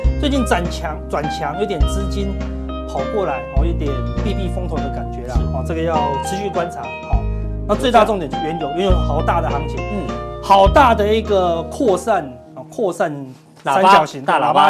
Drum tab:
HH |x-x-x-|x-x-x-|x-x-x-|x---x-|
SD |--o-o-|--o-o-|--o-o-|--o-o-|
BD |o-----|o-----|o-----|o-----|

HH |x-x-x-|x-x-x-|x-x-x-|------|
SD |--o-o-|--o-o-|--o-o-|------|
BD |o-----|o-----|o-----|------|